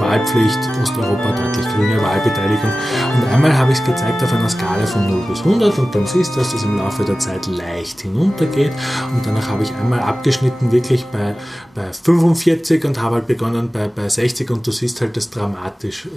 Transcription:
<<
  \new Staff \with { instrumentName = "Violin" } { \time 6/8 \key c \dorian \tempo 4. = 56 a'''4 g'''16 ees'''16 f'''16 a'''16 g'''8 a'''16 b'''16 | a'''4 g'''8 f'''16 a'''16 g'''8 a'''8 | a'''4 g'''8 f'''16 ees'''16 d'''16 c'''16 d'''8 | ees'''2~ ees'''8 r8 |
c''''2.~ | c''''2. | }
  \new Staff \with { instrumentName = "Cor anglais" } { \time 6/8 \key c \dorian a'4 g'16 ees'16 f'16 a'16 g'8 a'16 b'16 | a'4 g'8 f'16 a'16 g'8 a'8 | a'4 g'8 f'16 ees'16 d'16 c'16 d'8 | ees'2~ ees'8 r8 |
c'2.~ | c'2. | }
  \new Staff \with { instrumentName = "Lute" } { \time 6/8 \key c \dorian <ees' c''>4. <d' d''>4. | <d' d''>4. <c' g' ees''>4. | <c' f' f''>4. <bes f' f''>4. | <ees' c''>2. |
<c g c' ees' c'' ees''>2.~ | <c g c' ees' c'' ees''>2. | }
  \new Staff \with { instrumentName = "Lute" } { \clef bass \time 6/8 \key c \dorian c4. b,4. | d4. c4. | f4. bes,4. | c2~ c8 r8 |
r2. | r2. | }
  \new Staff \with { instrumentName = "Cello" } { \clef bass \time 6/8 \key c \dorian c4. b,4. | d4. c4. | f4. bes,4. | c2~ c8 r8 |
c2.~ | c2. | }
>>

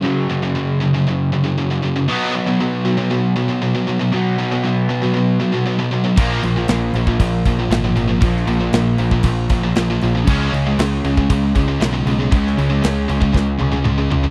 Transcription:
<<
  \new Staff \with { instrumentName = "Overdriven electric guitar" } { \clef bass \time 4/4 \key bes \phrygian \tempo 4 = 117 <ges, des ges>1 | <b, fis b>1 | <b, fis b>1 | <bes, f bes>1 |
<bes, f bes>1 | <des aes des'>1 | <des aes des'>1 | }
  \new Staff \with { instrumentName = "Distorted electric guitar" } { \clef bass \time 4/4 \key bes \phrygian <ges, des>8 <ges, des>16 <ges, des>16 <ges, des>8 <ges, des>16 <ges, des>16 <ges, des>8 <ges, des>16 <ges, des>16 <ges, des>16 <ges, des>16 <ges, des>16 <ges, des>16 | <b, fis b>8 <b, fis>16 <b, fis>16 <b, fis>8 <b, fis>16 <b, fis>16 <b, fis>8 <b, fis>16 <b, fis>16 <b, fis>16 <b, fis>16 <b, fis>16 <b, fis>16 | <b, fis>8 <b, fis>16 <b, fis>16 <b, fis>8 <b, fis>16 <b, fis>16 <b, fis>8 <b, fis>16 <b, fis>16 <b, fis>16 <b, fis>16 <b, fis>16 <b, fis>16 | <bes, f bes>8 <bes, f>16 <bes, f>16 <bes, f>8 <bes, f>16 <bes, f>16 <bes, f>8 <bes, f>16 <bes, f>16 <bes, f>16 <bes, f>16 <bes, f>16 <bes, f>16 |
<bes, f>8 <bes, f>16 <bes, f>16 <bes, f>8 <bes, f>16 <bes, f>16 <bes, f>8 <bes, f>16 <bes, f>16 <bes, f>16 <bes, f>16 <bes, f>16 <bes, f>16 | <des aes des'>8 <des aes>16 <des aes>16 <des aes>8 <des aes>16 <des aes>16 <des aes>8 <des aes>16 <des aes>16 <des aes>16 <des aes>16 <des aes>16 <des aes>16 | <des aes>8 <des aes>16 <des aes>16 <des aes>8 <des aes>16 <des aes>16 <des aes>8 <des aes>16 <des aes>16 <des aes>16 <des aes>16 <des aes>16 <des aes>16 | }
  \new Staff \with { instrumentName = "Distorted electric guitar" } { \clef bass \time 4/4 \key bes \phrygian <ges, des>8 <ges, des>16 <ges, des>16 <ges, des>8 <ges, des>16 <ges, des>16 <ges, des>8 <ges, des>16 <ges, des>16 <ges, des>16 <ges, des>16 <ges, des>16 <ges, des>16 | <b, fis b>8 <b, fis>16 <b, fis>16 <b, fis>8 <b, fis>16 <b, fis>16 <b, fis>8 <b, fis>16 <b, fis>16 <b, fis>16 <b, fis>16 <b, fis>16 <b, fis>16 | <b, fis>8 <b, fis>16 <b, fis>16 <b, fis>8 <b, fis>16 <b, fis>16 <b, fis>8 <b, fis>16 <b, fis>16 <b, fis>16 <b, fis>16 <b, fis>16 <b, fis>16 | <bes, f bes>8 <bes, f>16 <bes, f>16 <bes, f>8 <bes, f>16 <bes, f>16 <bes, f>8 <bes, f>16 <bes, f>16 <bes, f>16 <bes, f>16 <bes, f>16 <bes, f>16 |
<bes, f>8 <bes, f>16 <bes, f>16 <bes, f>8 <bes, f>16 <bes, f>16 <bes, f>8 <bes, f>16 <bes, f>16 <bes, f>16 <bes, f>16 <bes, f>16 <bes, f>16 | <des aes des'>8 <des aes>16 <des aes>16 <des aes>8 <des aes>16 <des aes>16 <des aes>8 <des aes>16 <des aes>16 <des aes>16 <des aes>16 <des aes>16 <des aes>16 | <des aes>8 <des aes>16 <des aes>16 <des aes>8 <des aes>16 <des aes>16 <des aes>8 <des aes>16 <des aes>16 <des aes>16 <des aes>16 <des aes>16 <des aes>16 | }
  \new Staff \with { instrumentName = "Picked electric bass" } { \clef bass \time 4/4 \key bes \phrygian r1 | r1 | r1 | bes,,8 bes,,8 bes,,8 bes,,8 bes,,8 bes,,8 aes,,8 aes,,8 |
bes,,8 bes,,8 bes,,8 bes,,8 bes,,8 bes,,8 bes,,8 bes,,8 | des,8 des,8 des,8 des,8 des,8 des,8 ces,8 ces,8 | des,8 des,8 des,8 des,8 des,8 des,8 des,8 des,8 | }
  \new DrumStaff \with { instrumentName = "Drums" } \drummode { \time 4/4 r4 r4 r4 r4 | r4 r4 r4 r4 | r4 r4 r4 r4 | <cymc bd>8 cymc8 <cymc sn>8 cymc16 bd16 <cymc bd>8 <cymc bd>8 <cymc sn>8 cymc8 |
<cymc bd>16 sn16 cymc8 <cymc sn>8 cymc16 bd16 <cymc bd>8 <cymc bd>8 <cymc sn>8 cymc8 | <cymc bd>8 cymc8 <cymc sn>8 cymc16 bd16 <cymc bd>8 <cymc bd>8 <cymc sn>8 cymc8 | <cymc bd>16 sn16 cymc8 <cymc sn>8 cymc16 bd16 <bd sn>8 tommh16 tommh16 toml8 tomfh16 tomfh16 | }
>>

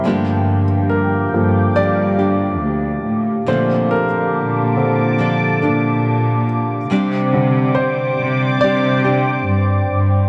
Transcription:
<<
  \new Staff \with { instrumentName = "Analog synth pad" } { \time 4/4 \key g \dorian \tempo 4 = 70 << { <g'' d'''>1 | <a'' d'''>1 | <g'' d'''>1 | } \\ { <g' f''>1~ | <g' f''>1 | <c'' d''>1 | } >> }
  \new Staff \with { instrumentName = "Grand piano" } { \time 4/4 \key g \dorian r4 bes'4 d''2 | c''8 bes'2. r8 | r4 c''4 d''2 | }
  \new Staff \with { instrumentName = "Grand piano" } { \time 4/4 \key g \dorian <f a bes>8 r4 <f bes a'>8 r2 | <d a c'>8 r4 <d c' a'>8 r2 | r8 <d g c'>2.~ <d g c'>8 | }
  \new Staff \with { instrumentName = "Nylon-string guitar" } { \time 4/4 \key g \dorian <g, d f bes d' g'>2 <f bes d' g'>8 <f d' g'>4. | <bes, d f bes d' a'>2 <f bes d' a'>8 <f bes d' a'>4. | <c g c' d' g'>2 <g c' d' g'>8 <c' d' g'>4. | }
  \new Staff \with { instrumentName = "Cello section" } { \clef bass \time 4/4 \key g \dorian g,4. g,8 g,4 d,8 a,8 | bes,8. bes,4.~ bes,16 bes,4. | c4. c8 c4 g,8 g,8 | }
>>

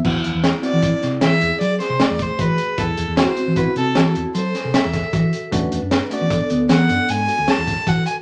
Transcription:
<<
  \new Staff \with { instrumentName = "Violin" } { \time 7/4 \key a \major \tempo 4 = 154 r4. d''4 r8 e''4 d''8 c''8 d''8 c''8 b'4 | a'4 c''4 b'8 a'4 r8 c''4 e''4. r8 | r4. d''4 r8 fis''4 gis''4 a''4 fis''8 gis''8 | }
  \new Staff \with { instrumentName = "Vibraphone" } { \time 7/4 \key a \major e'2. gis'1~ | gis'4 fis'2. a'2. | b'2 a'1~ a'4 | }
  \new Staff \with { instrumentName = "Synth pluck" } { \time 7/4 \key a \major e'8 e'8 e'8 c'8 e'8 c'8 c'8 e'4 gis'8 a4 fis'4 | e'8 e'8 e'8 c'8 e'8 c'8 c'8 e'4 gis'8 a'4 fis'4 | d'8 d'8 d'8 b8 d'8 b8 b8 d'4 fis'8 a'4 fis'4 | }
  \new Staff \with { instrumentName = "Tine electric piano" } { \time 7/4 \key a \major <b c' e' fis'>8 r4 <b c' e' fis'>8 r1 r4 | r4 <b c' e' fis'>8 r8 <b c' e' fis'>8 r1 r8 | <a cis' d' fis'>8 r4 <a cis' d' fis'>8 r1 r4 | }
  \new Staff \with { instrumentName = "Fingered electric bass" } { \clef bass \time 7/4 \key a \major e,8 e,16 e,8 r8 e8 r16 c8 e8 e,16 r16 fis8 r16 c16 r16 e,8 r16 e8 r8 | e,8 e,16 e,8 r8 e8 r16 c8 e8 e,16 r16 fis8 r16 c16 r16 e,8 r16 e8 r8 | e,8 e,16 fis,8 r8 e8 r16 d,8 e8 fis,16 r16 gis,8 r16 d,16 r16 e,8 r16 e8 r8 | }
  \new DrumStaff \with { instrumentName = "Drums" } \drummode { \time 7/4 <cymc bd>8 hh8 <hh sn>8 hh8 <hh bd>8 <hh sn>8 <hh sn>8 hh8 hh8 <hh sn>8 <hh sn>8 <hh bd>8 <hh bd>8 hh8 | <hh bd>8 hh8 <hh sn>8 hh8 <hh bd>8 hh8 <hh sn>8 hh8 hh8 <hh sn>8 <hh sn>8 <hh bd sn>8 <hh bd>8 hh8 | <hh bd>8 hh8 <hh sn>8 hh8 <hh bd>8 hh8 <hh sn>8 hh8 hh8 hh8 <hh sn>8 <hh bd sn>8 <hh bd>8 hh8 | }
>>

